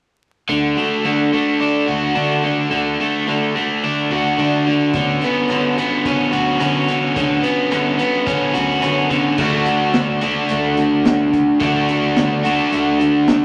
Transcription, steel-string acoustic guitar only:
0.48 0.76 D3 medium
0.48 0.76 A3 medium
0.48 0.77 D4 medium
0.48 0.75 F#4 medium
0.77 1.03 A3 soft
0.77 1.04 D4 soft
0.77 1.04 F#4 soft
1.04 1.32 D3 medium
1.04 1.32 A3 medium
1.04 1.32 D4 medium
1.04 1.31 F#4 medium
1.32 1.59 A3 soft
1.32 1.59 D4 soft
1.32 1.60 F#4 soft
1.59 1.87 D3 medium
1.59 1.87 A3 medium
1.59 1.86 D4 medium
1.59 1.84 F#4 medium
1.85 2.14 A3 soft
1.85 2.15 D4 soft
1.85 2.14 F#4 soft
2.15 2.43 D3 medium
2.15 2.43 A3 medium
2.15 2.43 D4 medium
2.15 2.42 F#4 medium
2.43 2.69 A3 soft
2.43 2.70 D4 soft
2.43 2.71 F#4 soft
2.70 2.99 D3 medium
2.70 2.99 A3 medium
2.70 2.99 D4 medium
2.70 2.97 F#4 medium
2.98 3.26 A3 soft
2.98 3.27 D4 soft
2.98 3.26 F#4 soft
3.27 3.55 D3 medium
3.27 3.55 A3 medium
3.27 3.54 D4 medium
3.27 3.53 F#4 medium
3.54 3.82 A3 soft
3.54 3.83 D4 soft
3.54 3.82 F#4 soft
3.83 4.11 D3 medium
3.83 4.11 A3 medium
3.83 4.11 D4 medium
3.83 4.10 F#4 medium
4.11 4.38 A3 soft
4.11 4.39 D4 soft
4.11 4.38 F#4 medium
4.39 4.66 D3 medium
4.39 4.66 A3 medium
4.39 4.67 D4 medium
4.39 4.66 F#4 medium
4.67 4.94 A3 soft
4.67 4.94 D4 soft
4.67 4.94 F#4 soft
4.94 5.21 D3 medium
4.94 5.22 B3 medium
4.94 5.21 C#4 medium
4.94 5.20 F#4 medium
5.22 5.47 B3 soft
5.22 5.47 C#4 soft
5.22 5.48 F#4 soft
5.48 5.76 D3 medium
5.48 5.77 B3 medium
5.48 5.77 C#4 medium
5.48 5.76 F#4 medium
5.77 6.04 B3 soft
5.77 6.05 C#4 soft
5.77 6.05 F#4 soft
6.05 6.33 D3 medium
6.05 6.32 B3 medium
6.05 6.31 C#4 medium
6.05 6.30 F#4 medium
6.31 6.60 B3 soft
6.31 6.60 C#4 soft
6.31 6.60 F#4 soft
6.60 6.88 D3 medium
6.60 6.89 B3 medium
6.60 6.88 C#4 medium
6.60 6.87 F#4 medium
6.88 7.15 B3 soft
6.88 7.16 C#4 soft
6.88 7.16 F#4 soft
7.16 7.44 D3 medium
7.16 7.44 B3 medium
7.16 7.44 C#4 medium
7.16 7.43 F#4 medium
7.45 7.72 B3 soft
7.45 7.72 C#4 soft
7.45 7.72 F#4 soft
7.72 8.00 D3 medium
7.72 8.00 B3 medium
7.72 8.00 C#4 medium
7.72 7.99 F#4 medium
8.00 8.27 B3 soft
8.00 8.28 C#4 soft
8.00 8.28 F#4 soft
8.28 8.56 D3 medium
8.28 8.56 B3 medium
8.28 8.56 C#4 medium
8.28 8.55 F#4 medium
8.56 8.83 B3 soft
8.56 8.83 C#4 medium
8.56 8.83 F#4 medium
8.83 9.11 D3 medium
8.83 9.11 B3 medium
8.83 9.10 C#4 medium
8.83 9.09 F#4 medium
9.10 9.37 B3 soft
9.10 9.38 C#4 soft
9.10 9.38 F#4 soft
9.37 9.66 D3 medium
9.37 9.66 A3 medium
9.37 9.65 D4 medium
9.37 9.64 F#4 medium
9.65 9.94 A3 soft
9.65 9.94 D4 soft
9.65 9.94 F#4 soft
9.94 10.22 D3 medium
9.94 10.22 A3 medium
9.94 10.23 D4 medium
9.94 10.21 F#4 medium
10.22 10.49 A3 soft
10.22 10.50 D4 soft
10.22 10.50 F#4 soft
10.49 10.77 D3 medium
10.49 10.78 A3 medium
10.49 10.77 D4 medium
10.49 10.76 F#4 medium
10.78 11.04 A3 soft
10.78 11.05 D4 medium
10.78 11.05 F#4 medium
11.05 11.33 D3 medium
11.05 11.32 A3 medium
11.05 11.31 D4 medium
11.05 11.29 F#4 medium
11.30 11.60 A3 soft
11.30 11.60 D4 soft
11.30 11.60 F#4 soft
11.60 11.89 D3 medium
11.60 11.89 A3 medium
11.60 11.89 D4 medium
11.60 11.88 F#4 medium
11.89 12.16 A3 soft
11.89 12.16 D4 soft
11.89 12.17 F#4 medium
12.16 12.44 D3 medium
12.16 12.45 A3 medium
12.16 12.44 D4 medium
12.16 12.43 F#4 medium
12.44 12.70 A3 soft
12.44 12.70 D4 medium
12.44 12.71 F#4 medium
12.71 12.99 D3 medium
12.71 13.00 A3 medium
12.71 12.98 D4 medium
12.71 12.98 F#4 medium
12.99 13.26 A3 soft
12.99 13.26 D4 medium
12.99 13.28 F#4 medium
13.27 13.45 D3 medium
13.27 13.45 A3 medium
13.27 13.45 D4 medium
13.27 13.45 F#4 medium

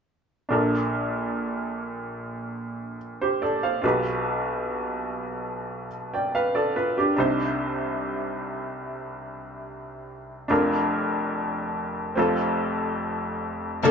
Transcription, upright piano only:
0.49 3.80 A#1 soft
0.49 3.80 A#2 soft
0.49 3.79 D4 soft
0.49 2.96 A4 soft
0.49 2.97 A#4 soft
3.21 3.42 G4 soft
3.21 3.41 C5 soft
3.42 3.62 A4 soft
3.42 3.62 D5 soft
3.63 4.03 C5 soft
3.63 4.03 F5 soft
3.82 7.13 B1 soft
3.82 7.13 B2 soft
3.82 5.87 F4 soft
3.82 5.88 G4 soft
3.82 5.89 B4 soft
6.14 6.33 D5 soft
6.14 6.33 G5 soft
6.35 6.54 B4 soft
6.35 6.54 F5 soft
6.55 6.75 A4 soft
6.55 6.75 D5 soft
6.76 6.96 F4 soft
6.76 6.96 B4 soft
6.98 7.15 D4 soft
6.98 7.37 G4 soft
7.16 10.47 C2 soft
7.16 10.47 C3 soft
7.16 10.46 D4 soft
7.16 10.47 D#4 soft
7.16 10.48 C5 medium
10.48 12.13 F1 soft
10.48 12.13 F2 soft
10.48 12.13 D4 soft
10.48 12.14 F4 soft
10.48 12.14 A#4 soft
12.15 13.80 F1 soft
12.15 13.80 F2 soft
12.15 13.80 C4 soft
12.15 13.80 F4 soft
12.15 13.81 A4 medium
13.83 13.90 A#2 soft
13.83 13.90 A#3 medium
13.83 13.90 D4 medium
13.83 13.90 A4 medium

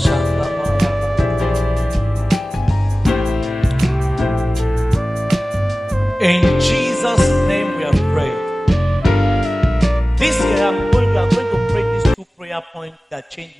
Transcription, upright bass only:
0.06 0.38 E1 medium
0.66 1.12 G1 medium
1.20 1.85 A#1 medium
1.95 2.27 G#1 medium
2.54 2.67 G1 medium
2.69 3.06 G1 medium
3.06 3.39 A1 loud
3.64 4.11 C2 medium
4.20 4.94 A#1 medium
4.94 5.26 A1 medium
5.33 muted upright bass stroke soft
5.54 5.67 G1 medium
5.91 6.06 G1 medium
6.44 6.70 F1 medium
7.19 7.45 F1 medium
7.94 8.20 F1 loud
8.69 8.95 F1 loud
9.06 9.39 G1 loud
9.64 10.19 A#1 medium
10.19 10.51 A1 medium
10.78 muted upright bass stroke soft
10.94 11.26 G1 medium
11.54 11.67 A#1 medium
11.70 12.02 A1 medium
12.06 12.14 A#1 loud

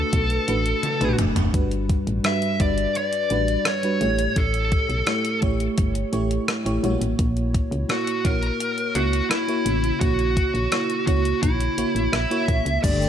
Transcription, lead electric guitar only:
0.00 1.15 A4 medium
2.26 2.58 E5 medium
2.62 2.96 D5 medium
2.97 3.67 D5 medium
3.68 4.39 C#5 medium
4.38 5.39 A4 medium
7.90 8.26 F#4 medium
8.25 8.98 A#4 loud
8.95 9.28 F#4 medium
9.30 10.00 E4 medium
10.00 11.06 F#4 medium
11.07 11.42 F#4 medium
11.43 12.44 E4 medium
12.13 12.79 E5 medium
12.84 13.08 D5 medium

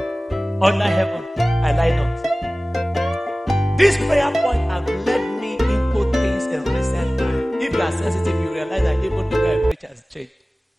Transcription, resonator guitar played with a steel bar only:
0.00 0.65 D5 medium
0.66 0.71 D5 medium
0.87 1.39 E5 medium
1.40 1.88 G5 medium
2.24 2.72 F5 medium
2.74 2.80 C5 medium
2.97 3.50 D5 medium
3.50 3.98 G5 medium
4.35 4.89 F5 medium
4.87 4.93 A4 medium
5.07 5.56 B4 medium
5.59 6.13 C5 medium
6.14 6.66 D5 medium
6.66 7.09 C5 medium
7.09 7.18 A#4 medium
7.18 7.73 A#4 medium
7.73 9.28 A4 medium
9.35 9.71 C5 medium

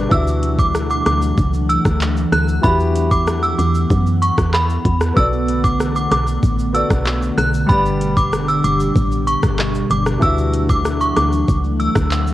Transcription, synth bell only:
0.12 0.26 E6 medium
0.59 0.73 D6 medium
0.91 1.05 D6 medium
1.06 1.20 D6 medium
1.69 1.83 E6 medium
2.32 2.47 F#6 medium
2.63 2.78 B5 loud
3.11 3.25 D6 medium
3.43 3.57 E6 medium
3.59 3.73 D6 medium
4.22 4.36 C#6 medium
4.53 4.98 B5 medium
5.17 5.31 E6 loud
5.64 5.78 D6 medium
5.96 6.10 D6 medium
6.11 6.26 D6 medium
6.74 6.89 E6 medium
7.38 7.52 F#6 medium
7.69 7.83 B5 loud
8.17 8.31 D6 medium
8.48 8.62 E6 medium
8.64 8.78 D6 medium
9.27 9.41 C#6 medium
9.91 10.05 D6 medium
10.22 10.36 E6 loud
10.70 10.84 D6 medium
11.01 11.15 C#6 medium
11.16 11.31 D6 medium
11.80 11.94 E6 medium

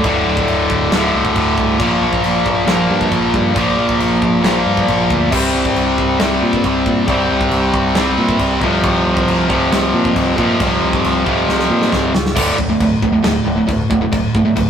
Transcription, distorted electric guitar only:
0.03 0.90 D2 medium
0.03 0.91 A2 medium
0.03 0.92 D3 loud
0.91 1.78 D2 medium
0.91 1.79 A2 medium
0.91 1.80 D3 medium
1.79 2.65 A#2 medium
1.79 2.67 F3 medium
1.79 2.68 A#3 loud
2.65 3.53 A#2 medium
2.65 3.54 F3 medium
2.65 3.55 A#3 loud
3.54 4.41 A#2 loud
3.54 4.42 F3 loud
3.54 4.43 A#3 loud
4.42 5.29 A#2 medium
4.42 5.31 F3 medium
4.46 5.32 A#3 loud
5.31 6.19 C3 loud
5.31 6.19 G3 medium
5.31 6.22 C4 loud
6.19 7.06 C3 medium
6.19 7.07 G3 medium
6.19 7.10 C4 medium
7.07 7.94 C3 loud
7.07 7.95 G3 medium
7.07 7.98 C4 loud
7.95 8.60 C3 medium
7.95 8.61 G3 medium
7.95 8.64 C4 medium
8.61 9.48 F2 medium
8.61 9.50 C3 loud
8.61 9.48 F3 loud
9.49 10.35 F2 medium
9.49 10.36 C3 medium
9.49 10.39 F3 medium
10.36 11.24 F2 medium
10.36 11.25 C3 medium
10.36 11.23 F3 loud
11.24 12.14 F2 medium
11.24 12.13 C3 medium
11.24 12.12 F3 medium
12.35 12.56 D2 medium
12.35 12.57 A2 loud
12.35 12.57 D3 medium
12.58 12.69 D2 medium
12.58 12.68 A2 loud
12.69 12.79 D2 medium
12.69 12.80 A2 medium
12.80 13.00 D2 medium
12.80 13.00 A2 medium
13.02 13.12 D2 medium
13.02 13.12 A2 medium
13.13 13.22 D2 medium
13.13 13.22 A2 medium
13.23 13.44 D2 medium
13.23 13.44 A2 medium
13.46 13.56 D2 medium
13.46 13.56 A2 medium
13.57 13.66 D2 medium
13.57 13.67 A2 medium
13.68 13.88 D2 medium
13.68 13.88 A2 loud
13.90 14.01 D2 medium
13.90 14.00 A2 medium
14.01 14.10 D2 medium
14.01 14.11 A2 medium
14.12 14.32 D2 medium
14.12 14.32 A2 medium
14.35 14.44 D2 medium
14.35 14.44 A2 medium
14.45 14.54 D2 medium
14.45 14.55 A2 medium
14.56 14.69 D2 medium
14.56 14.69 A2 loud

